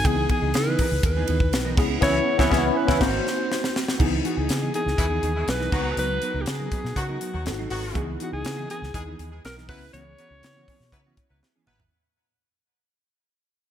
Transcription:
0.04 C#2 E3 B3 D#4 E4 G#4, kick, hi-hat pedal, ride
0.17 muted clean electric guitar stroke
0.29 E3 B3 D#4 G#4, kick, ride
0.42 C#2 E3 B3 D#4 G#4
0.54 C#3 B4, snare, ride
0.67 E3 B3 D#4 G#4
0.79 E3 B3 D#4 A#4, kick, open hi-hat, ride
0.92 C#2, muted clean electric guitar stroke
1.03 D#2 B4, muted clean electric guitar stroke, kick, hi-hat pedal, ride
1.17 E3 B3 D#4 G#4
1.28 D#2 E3 B3 D#4 G#4, ride
1.40 muted clean electric guitar stroke, kick
1.52 B1, muted clean electric guitar stroke, snare, ride
1.65 E3 B3 D#4 A#4
1.76 C#2 B3 C#4 E4 G#4, kick, snare, crash
1.90 muted clean electric guitar stroke
2.01 C#2 C#3 E3 B3 C#4 E4 F#4 C#5, kick, snare, crash
2.38 C#2 C#3 E3 B3 C#4 E4 F#4 C#5, kick, snare
2.50 C#2 C#3 E3 B3 C#4 E4 F#4, kick, snare
2.77 B4
2.87 C#2 C#3 E3 B3 C#4 E4, kick, snare
2.99 G#1 D#3 A#3 C4 D#4 F#4 C5, kick, snare, crash
3.27 snare
3.52 snare
3.64 snare
3.76 snare
3.88 snare
3.98 C#2 E3 B3 D#4 E4 G#4, kick, crash
4.12 muted clean electric guitar stroke
4.24 E3 B3 D#4 F#4 G#4, closed hi-hat
4.37 C#2 E3 B3 D#4 G#4
4.49 C#3, snare, closed hi-hat
4.62 E3 B3 D#4 G#4
4.73 E3 B3 D#4 G#4 A#4, closed hi-hat
4.86 C#2, muted clean electric guitar stroke, snare
4.97 D#2 B2 E3 G#3 E4, muted clean electric guitar stroke, kick, closed hi-hat
5.10 E3 B3 D#4 G#4
5.23 D#2 E3 B3 D#4 G#4, closed hi-hat
5.35 B2 E3 G#3 E4, muted clean electric guitar stroke
5.47 B1 B4, muted clean electric guitar stroke, snare, closed hi-hat
5.60 E3 B3 D#4 A#4, snare
5.71 C#2 D#3 F#3 B3 D#4 F#4 A#5, kick, snare, crash
5.84 muted clean electric guitar stroke
5.97 C#2 F#3 B3 D#4 A#4 B4, closed hi-hat
6.10 muted clean electric guitar stroke
6.22 F#3 B3 D#4 A#4, closed hi-hat
6.34 C#2 F#3 B3 D#4 A#4
6.42 G4
6.46 C#3 G#4, snare, closed hi-hat
6.59 F#3 B3 D#4 A#4
6.71 F#3 B3 D#4 B4, kick, closed hi-hat
6.84 B2, muted clean electric guitar stroke, snare
6.95 C#3 D#3 F#3 B3 F#4, muted clean electric guitar stroke, kick, closed hi-hat
7.08 F#3 B3 D#4 A#4
7.21 F#3 B3 D#4 A#4, closed hi-hat
7.33 D#2 D#3 F#3 B3 F#4, muted clean electric guitar stroke
7.46 G#1 B3 D#4 F#4 A4, muted clean electric guitar stroke, snare, closed hi-hat
7.52 C4
7.58 F#3 C4 D#4 C5
7.70 G#1 D#3 F#3 B3 F#4, muted clean electric guitar stroke, open hi-hat
7.83 muted clean electric guitar stroke
7.94 C#2 E3 B3 D#4 E4 G#4, kick, closed hi-hat
8.08 muted clean electric guitar stroke
8.20 E3 B3 D#4 F#4 G#4, closed hi-hat
8.33 C#2 E3 B3 D#4 G#4
8.44 C#3, muted clean electric guitar stroke, snare, closed hi-hat
8.57 E3 B3 D#4 G#4
8.70 E3 B3 D#4 G#4 A#4, closed hi-hat
8.82 C#2, muted clean electric guitar stroke, snare
8.94 D#2 E3 G#3 D#4 G#4, muted clean electric guitar stroke, kick, closed hi-hat
9.07 E3 B3 D#4 G#4
9.19 D#2 E3 B3 D#4 G#4, closed hi-hat
9.30 E3 G#3 D#4 G#4, muted clean electric guitar stroke
9.44 B1 A#4, muted clean electric guitar stroke, snare, closed hi-hat
9.56 E3 B3 D#4 A#4, snare
9.68 C#2 F#3 B3 C#4 E4 G#4 B4, kick, open hi-hat
9.81 muted clean electric guitar stroke
9.94 C#2 E3 B3 C#4 F#4 C#5, closed hi-hat
10.06 muted clean electric guitar stroke
10.18 E3 B3 C#4 F#4, closed hi-hat
10.30 C#2 E3 B3 C#4 F#4
10.43 C#3, snare, closed hi-hat
10.56 E3 B3 C#4 F#4
10.68 E3 B3 C#4 G#4, kick, open hi-hat
10.80 B2, muted clean electric guitar stroke, snare
10.92 C#3 F#3 B3 E4 B4, muted clean electric guitar stroke, kick, closed hi-hat
11.06 E3 B3 C#4 F#4
11.17 muted clean electric guitar stroke, kick, closed hi-hat
11.29 C#2 F#3 B3 E4 B4, muted clean electric guitar stroke
11.43 muted clean electric guitar stroke, snare
11.55 E3 B3 C#4 G#4
11.66 G#1 F#3 B3 E4 B4, mid tom
11.80 floor tom

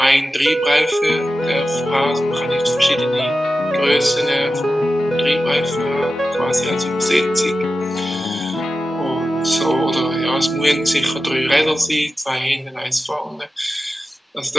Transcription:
0.46 B4
0.92 G#4
1.09 E2 B3
1.27 G#3
1.39 E3 B3 B4
1.55 G#4 B4
1.74 B2
1.86 G#3 A4
2.01 E2 G#4
2.06 B3
2.22 G#3
2.31 B4
2.35 E3 B3
2.48 G#4 B4
2.67 B2
2.77 C#5
2.82 G#3
2.94 B2 B4
2.98 D#4
3.13 B3
3.20 D#5 E5
3.28 D#3 D#4
3.45 F#4
3.59 F#2
3.71 B3 C#5
3.86 B4
3.91 B2 D#4
4.06 B3
4.17 B4
4.21 D#3 D#4
4.39 B2
4.53 C#3
4.64 G#4
4.68 D#3
4.82 E2 B3
4.99 G#3
5.11 E3 B3 B4
5.30 G#4
5.45 B2
5.55 B4
5.63 G#3
5.71 A4
5.77 E2 B3
5.86 G#4
5.94 G#3
6.02 B4
6.09 E3 B3
6.19 C#5
6.24 G#4
6.35 B2 B4
6.50 B4
6.56 G#3
6.65 A4
6.70 F#2 F#3 A3 C#4 F#4
6.87 A3
7.01 F#3 B3
7.09 C#4
7.19 F#4
7.49 muted clean electric guitar stroke
7.63 F#2 C#4
7.81 A3
7.95 F#3 C#4
8.11 A2
8.24 G#2
8.40 F#2
8.54 E2 E4
8.58 E3 G#3 B3
8.64 G#4

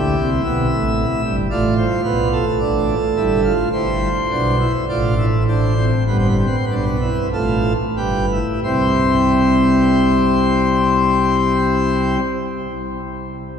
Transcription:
Already playing: D2 D3 E4 G4
0.18 C2 C3
0.44 B1 B2 E5
0.71 A1 A2
1.24 G1 G2
1.50 A1 A2 F4 D5
1.77 C5
2.04 B1 B2 B4
2.32 A4
2.60 A1 A2 D4
3.16 G1 G2 E4
3.44 F4
3.72 G1 G2 E4 C5
4.30 B1 B2 D4
4.60 E4
4.89 A1 A2 F4 D5
5.18 E4
5.48 D4 C5
5.77 C4
6.07 G1 G2 B3 B4
6.18 C5
6.28 B4
6.37 C4 C5
6.47 B4
6.55 C5
6.65 B4
6.70 B1 B2 D4
6.75 C5
6.85 B4
7.01 E4
7.33 A1 A2 F4 A4
7.97 G1 G2 G4 B4
8.32 E4
8.63 C2 C3 G3 C4 E4 C5

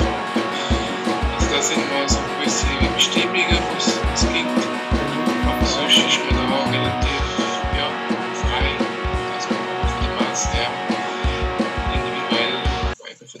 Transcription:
0.00 F#2 C#3 F#3 A#3 C#4 F#4, snare, tambourine
0.08 tambourine
0.16 F#3 A#3 C#4 F#4, tambourine
0.27 tambourine
0.34 F#3 A#3 C#4 F#4, snare, open hi-hat, tambourine
0.43 tambourine
0.51 F#2 C#3 F#3 A#3 C#4 F#4, tambourine
0.60 tambourine
0.68 F#3 A#3, kick, snare, open hi-hat, tambourine
0.73 C#4 F#4
0.87 F#3 A#3 C#4 F#4, tambourine
0.91 F#2 C#3
0.96 tambourine
1.04 F#3 A#3 C#4 F#4, snare, open hi-hat, tambourine
1.13 tambourine
1.21 C#4 F#4, kick, tambourine
1.26 F#3 A#3
1.32 tambourine
1.39 F#2 C#3 F#3 A#3 C#4 F#4, kick, snare, crash
1.48 tambourine
1.57 F#3 A#3 C#4 F#4
1.65 tambourine
1.74 F#3 A#3 C#4, snare, open hi-hat, tambourine
1.79 F#4
1.91 F#2 C#3 F#3 A#3 C#4 F#4, tambourine
2.08 F#3 A#3 C#4, kick, snare, open hi-hat, tambourine
2.12 F#4
2.20 tambourine
2.27 F#2 C#3 F#3 A#3 C#4 F#4, tambourine
2.44 F#3 A#3, snare, open hi-hat, tambourine
2.48 C#4 F#4
2.54 tambourine
2.62 C#4 F#4, kick, tambourine
2.66 F#3 A#3
2.81 F#2 C#3 F#3 A#3 C#4, kick, snare, open hi-hat
2.85 F#4
2.90 tambourine
2.98 F#3 A#3 C#4 F#4
3.07 tambourine
3.15 F#3 A#3 C#4, snare, open hi-hat, tambourine
3.20 F#4
3.34 F#2 C#3 F#3 A#3 C#4 F#4
3.51 F#3 A#3, kick, snare, open hi-hat, tambourine
3.55 C#4 F#4
3.62 tambourine
3.70 C#3 F#3 A#3 C#4 F#4, tambourine
3.74 F#2
3.80 tambourine
3.86 F#3 A#3 C#4, snare, open hi-hat, tambourine
3.90 F#4
4.04 A#3 C#4 F#4, kick, tambourine
4.08 F#3
4.20 B2 F#3 B3 D#4, kick, snare, open hi-hat
4.24 F#4
4.32 tambourine
4.39 B3 D#4 F#4
4.49 tambourine
4.55 F#3 B3 D#4 F#4, snare, open hi-hat, tambourine
4.65 tambourine
4.74 B2 F#3 B3 D#4 F#4, tambourine
4.91 F#3 B3 D#4 F#4, kick, snare, open hi-hat, tambourine
5.00 tambourine
5.08 B3 D#4 F#4, tambourine
5.12 B2 F#3
5.17 tambourine
5.26 F#3 B3 D#4, snare, open hi-hat, tambourine
5.31 F#4
5.36 tambourine
5.43 F#4, kick, tambourine
5.47 B3 D#4
5.53 tambourine
5.61 B2 F#3 B3 D#4, kick, snare, open hi-hat, tambourine
5.65 F#4
5.71 tambourine
5.78 F#4, tambourine
5.83 B3 D#4, tambourine
5.94 F#3, snare, open hi-hat, tambourine
5.98 B3 D#4 F#4
6.04 tambourine
6.13 B3 D#4 F#4, tambourine
6.18 B2 F#3, tambourine
6.30 F#3 B3, kick, snare, tambourine
6.34 D#4 F#4
6.39 tambourine
6.48 B3 D#4 F#4, high tom, tambourine
6.52 B2 F#3
6.59 tambourine
6.66 F#3 B3 D#4, mid tom, tambourine
6.70 F#4
6.75 tambourine
6.84 D#4 F#4, floor tom, tambourine
6.88 B3
7.02 F#3 A#3 C#4, kick, crash
7.07 F#4
7.19 C#4 F#4, kick
7.25 A#3
7.37 F#3 A#3 C#4, snare, open hi-hat
7.41 F#4
7.64 kick
7.73 kick, open hi-hat
7.89 A#3 C#4 F#4
8.06 F#3 A#3 C#4, snare, open hi-hat
8.11 F#4
8.25 A#3 C#4 F#4
8.43 F#3 A#3 C#4 F#4, kick, open hi-hat
8.60 C#4 F#4, kick
8.64 A#3
8.78 F#3 A#3 C#4 F#4, snare, open hi-hat
9.04 kick
9.13 kick, open hi-hat
9.30 A#3 C#4 F#4
9.47 F#3 A#3 C#4 F#4, snare, open hi-hat
9.65 A#3 C#4 F#4
9.82 F#3 A#3 C#4, kick, open hi-hat
9.86 F#4
10.01 A#3 C#4 F#4, kick
10.18 F#3 A#3 C#4 F#4, snare, open hi-hat
10.45 kick
10.54 kick, open hi-hat
10.71 A#3 C#4 F#4
10.88 F#3 A#3 C#4, snare, open hi-hat
10.93 F#4
11.07 A#3 C#4 F#4
11.23 F#3 A#3 C#4 F#4, kick, open hi-hat
11.41 A#3 C#4 F#4, kick
11.58 F#3 A#3 C#4, snare, open hi-hat
11.62 F#4
11.77 kick
11.86 kick
11.95 kick, open hi-hat
12.13 A#3 C#4 F#4
12.30 F#3 A#3 C#4, snare, open hi-hat
12.35 F#4
12.48 A#3 C#4 F#4
12.65 F#3 A#3 C#4 F#4, kick, crash
12.83 A#3 C#4 F#4, kick

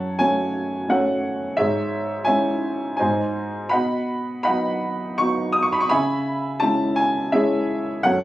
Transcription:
Already playing: F#2 C#5 F#5 A5
0.19 A3 C#4 F#4 C#5 G#5
0.89 A3 C#4 F#4 A4 C#5 F#5
1.57 G#2 G#4 C#5 E5
2.25 G#3 C#4 E4 C#5 E5 G#5
2.97 G#2 C5 D#5 G#5
3.69 B2 D#5 F#5 B5
4.43 D#5 F#5 B5
4.48 F#3 B3 D#4
5.18 F#3 B3 D#4 C#6
5.52 D#6
5.62 C#6
5.72 B5
5.80 C#6
5.89 C#3 E5 G#5 B5
6.60 G#3 C#4 E4 A5
6.96 G#5
7.32 G#3 C#4 E4 G#4 C#5 E5
8.03 F#2 A4 C#5 F#5

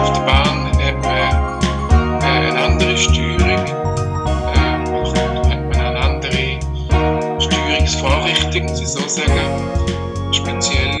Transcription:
Already playing: C#2 C#3 G#3 C4 D#4 F4 G#4 C5 F5 C6
0.15 closed hi-hat
0.33 C#2, kick
0.45 snare, closed hi-hat
0.73 C2, kick, closed hi-hat
1.01 G#3 C4 F4 C6, closed hi-hat
1.19 C#6
1.31 F6, kick, closed hi-hat
1.48 C#6
1.61 C#2 C6, snare, closed hi-hat
1.79 C#6
1.89 D#2 A#3 D#4 F#4 A#4 D#5 F#5 D#6, kick, closed hi-hat
1.94 A#3 A#4
2.20 D#2 D#3 A#3, closed hi-hat
2.24 D#4 F#4
2.51 closed hi-hat
2.68 D#2, kick
2.80 snare, closed hi-hat
2.97 closed hi-hat
3.08 D#2, kick, closed hi-hat
3.37 F#2 D#3 A#3 D#4, kick, snare, closed hi-hat
3.42 F#4
3.57 snare
3.66 muted picked electric bass stroke, closed hi-hat, high tom
3.84 F#1 A#5, high tom
3.95 F#1 D#6, closed hi-hat, mid tom
4.15 A#5, mid tom
4.25 C#2 D#4 F#4, floor tom, open hi-hat
4.29 A#3
4.44 floor tom
4.54 D#2 D#3 A#3 D#4 F4, kick, closed hi-hat
4.58 F#4 A#4
4.63 F#4
4.86 closed hi-hat
5.02 C2
5.13 D#3 A#3 D#4 F#4, snare, closed hi-hat
5.43 C#2, kick, closed hi-hat
5.71 D#3 A#3, kick, closed hi-hat
5.76 D#4 F#4
6.02 kick, closed hi-hat
6.31 C#2, snare, closed hi-hat
6.61 C#2, closed hi-hat
6.89 D#2 D#3 A#3 D#4 F#4, kick, closed hi-hat
6.94 A#4
7.22 closed hi-hat
7.38 D#2
7.48 D#3 A#3 D#4, snare, closed hi-hat
7.53 F#4
7.79 D#2, kick, closed hi-hat
8.07 D#3 A#3, kick, closed hi-hat
8.13 D#4 F#4
8.38 D#2, closed hi-hat
8.68 closed hi-hat
8.97 snare, closed hi-hat
9.17 snare
9.24 F#1 F3 A#3 C#4 A#4 F5 A#5 C#6, kick, closed hi-hat, crash
9.28 A#3 C#4 F4 G#4
9.46 closed hi-hat
9.58 closed hi-hat
9.75 F1, kick, closed hi-hat
9.87 snare, closed hi-hat
10.15 F#1, closed hi-hat
10.33 closed hi-hat
10.43 F#2 F3 A#3 C#4, closed hi-hat
10.63 closed hi-hat
10.73 F#1 F3 A#3 C#4, kick, closed hi-hat
10.93 closed hi-hat

